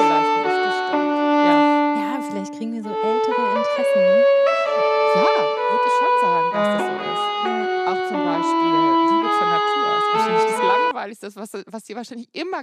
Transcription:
0.00 0.46 A4 medium
0.46 0.93 F#4 medium
0.93 2.38 D4 medium
2.87 3.30 A4 medium
3.31 3.55 B4 medium
3.56 3.79 D5 medium
3.76 4.46 C#5 medium
4.46 4.70 E5 medium
4.69 5.56 A4 medium
4.69 5.58 D5 medium
5.60 6.52 B4 medium
6.54 6.78 G#3 medium
6.79 7.02 F#4 medium
7.01 7.45 G#4 medium
7.45 8.13 F#4 medium
8.14 8.36 D4 medium
8.34 9.25 E4 medium
9.25 10.12 G#4 medium
10.14 10.56 A3 soft
10.14 10.58 A4 medium
10.58 10.91 B4 medium

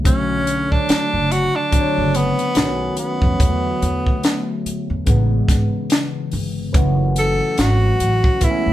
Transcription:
0.04 0.69 B1 medium
0.04 1.22 D3 medium
0.04 1.23 F#3 medium
0.04 1.23 A3 medium
0.04 0.73 C#4 medium
0.04 1.23 C#5 medium
0.04 kick loud
0.04 closed hi-hat medium
0.47 closed hi-hat medium
0.72 1.33 D4 medium
0.72 kick medium
0.89 muted upright bass stroke soft
0.89 snare medium
0.89 closed hi-hat medium
1.14 1.45 F#1 medium
1.31 1.57 F#4 medium
1.31 closed hi-hat medium
1.55 2.17 D4 medium
1.71 2.55 D3 medium
1.71 2.54 F#3 medium
1.71 2.55 A3 medium
1.71 1.81 C4 medium
1.71 muted upright bass stroke soft
1.71 kick medium
1.71 closed hi-hat medium
1.80 2.60 C#5 medium
1.98 2.29 F#1 medium
2.15 2.98 B3 medium
2.15 closed hi-hat medium
2.39 closed hi-hat soft
2.54 2.88 B1 medium
2.54 3.25 D#3 medium
2.54 3.25 F#3 medium
2.54 3.26 A3 medium
2.54 2.64 B3 medium
2.54 snare loud
2.54 closed hi-hat medium
2.64 3.30 C#4 medium
2.97 4.62 B3 medium
2.97 closed hi-hat medium
3.22 3.35 F2 medium
3.22 kick medium
3.38 3.72 E2 loud
3.38 4.56 D3 medium
3.38 4.57 F#3 medium
3.38 4.58 A3 medium
3.38 4.58 B3 medium
3.38 kick loud
3.38 closed hi-hat medium
3.82 4.14 E2 medium
3.82 closed hi-hat medium
4.07 kick medium
4.23 snare medium
4.23 closed hi-hat medium
4.66 muted upright bass stroke soft
4.66 closed hi-hat medium
4.90 5.03 E2 medium
5.06 5.39 A1 medium
5.06 6.24 C#3 medium
5.06 6.25 E3 medium
5.06 6.25 G#3 medium
5.06 6.26 B3 medium
5.06 kick medium
5.06 closed hi-hat medium
5.48 5.67 G#1 medium
5.48 kick medium
5.48 snare soft
5.48 closed hi-hat medium
5.90 snare medium
5.90 closed hi-hat medium
6.31 6.65 G1 medium
6.31 open hi-hat soft
6.72 7.38 F#1 medium
6.72 7.91 E3 medium
6.72 7.91 F#3 medium
6.72 7.92 A3 medium
6.72 7.93 C#4 medium
6.72 8.72 F#5 medium
6.72 kick loud
6.72 closed hi-hat medium
7.16 7.56 A4 medium
7.16 closed hi-hat medium
7.58 7.90 G#1 medium
7.58 8.45 F#4 medium
7.58 snare medium
7.58 closed hi-hat medium
8.00 8.19 A1 medium
8.00 closed hi-hat medium
8.24 kick medium
8.40 8.72 E3 medium
8.40 8.72 G#3 medium
8.40 8.72 A3 medium
8.40 8.50 B3 medium
8.40 8.72 E4 medium
8.40 muted upright bass stroke soft
8.40 kick medium
8.40 closed hi-hat medium
8.50 8.72 C#4 medium
8.66 8.72 C#2 medium

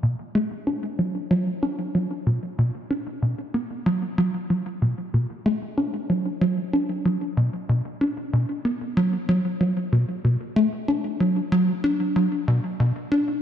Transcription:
0.03 0.15 B2 medium
0.35 0.47 A3 medium
0.67 0.87 D4 medium
0.99 1.19 F#3 medium
1.31 1.51 F#3 loud
1.63 1.93 D4 medium
1.95 2.07 F#3 medium
2.27 2.39 B2 medium
2.58 2.71 B2 medium
2.90 3.11 D4 medium
3.22 3.35 B2 medium
3.54 3.75 B3 medium
3.86 4.07 F#3 loud
4.18 4.30 F#3 loud
4.50 4.62 F#3 medium
4.82 4.94 B2 medium
5.14 5.26 B2 medium
5.46 5.58 A3 medium
5.78 5.98 D4 medium
6.10 6.30 F#3 medium
6.41 6.62 F#3 medium
6.73 7.04 D4 medium
7.05 7.18 F#3 medium
7.37 7.49 B2 medium
7.69 7.81 B2 medium
8.01 8.22 D4 medium
8.33 8.45 B2 medium
8.65 8.85 B3 medium
8.97 9.17 F#3 loud
9.29 9.41 F#3 loud
9.61 9.73 F#3 medium
9.92 10.05 B2 medium
10.24 10.37 B2 medium
10.56 10.69 A3 medium
10.88 11.09 D4 medium
11.20 11.41 F#3 medium
11.52 11.73 F#3 medium
11.84 12.14 D4 medium
12.16 12.28 F#3 medium
12.48 12.60 B2 medium
12.80 12.92 B2 medium
13.12 13.32 D4 medium

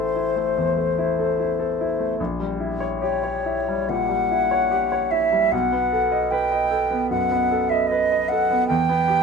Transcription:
0.00 0.52 A1 soft
0.00 0.36 A3 soft
0.00 0.16 E4 soft
0.00 1.19 A4 soft
0.00 2.15 C5 soft
0.16 0.48 E4 soft
0.36 0.68 A3 soft
0.57 0.89 E2 soft
0.77 1.10 A3 soft
0.98 1.30 E4 soft
1.19 1.51 A4 soft
1.40 1.71 E4 soft
1.59 1.91 A4 soft
1.81 2.12 E4 soft
1.99 2.19 A3 soft
2.20 3.85 A#1 soft
2.40 2.73 G3 soft
2.60 2.93 E4 soft
2.80 3.14 C#5 soft
3.01 3.36 G4 soft
3.01 3.90 C#5 medium
3.23 3.59 C#5 soft
3.46 3.81 E4 soft
3.68 4.02 G3 soft
3.89 4.22 A#2 soft
3.89 5.12 F#5 medium
4.09 4.42 G3 soft
4.31 4.63 E4 soft
4.51 4.84 C#5 soft
4.71 5.04 G4 soft
4.92 5.24 C#5 soft
5.11 5.44 E4 soft
5.11 5.53 E5 medium
5.32 5.52 G3 soft
5.52 7.06 B1 soft
5.52 6.32 F#5 medium
5.72 6.04 B3 soft
5.92 6.24 A4 soft
6.12 6.43 D#5 soft
6.31 6.63 B4 soft
6.31 7.09 G5 medium
6.52 6.83 D#5 soft
6.71 7.02 A4 soft
6.91 7.22 B3 soft
7.10 7.42 F#2 soft
7.10 7.71 F#5 medium
7.31 7.63 B3 soft
7.51 7.83 A4 soft
7.69 8.03 D#5 soft
7.69 7.89 E5 medium
7.87 8.30 D#5 medium
7.91 8.23 B4 soft
8.12 8.43 D#5 soft
8.28 8.62 A4 soft
8.28 8.67 F#5 medium
8.50 8.70 B3 soft
8.67 9.22 E2 soft
8.67 9.22 G5 medium
8.89 9.20 B3 soft
9.08 9.22 G4 soft

